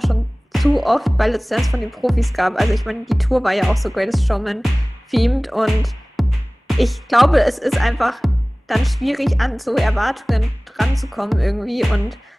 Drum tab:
CP |----x-------x---|-x--x-------x---|----x-------x---|-x--x-------x---|
BD |o---o---o---o---|o---o---o---o---|o---o---o---o---|o---o---o---o---|

CP |----x-------x---|-x--x-------x---|
BD |o---o---o---o---|o---o---o---o---|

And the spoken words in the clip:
schon zu oft bei Dance von den Profis gab. Also ich meine, die Tour war ja auch so Greatest Showman themed und ich glaube, es ist einfach dann schwierig, an so Erwartungen dran zu kommen irgendwie und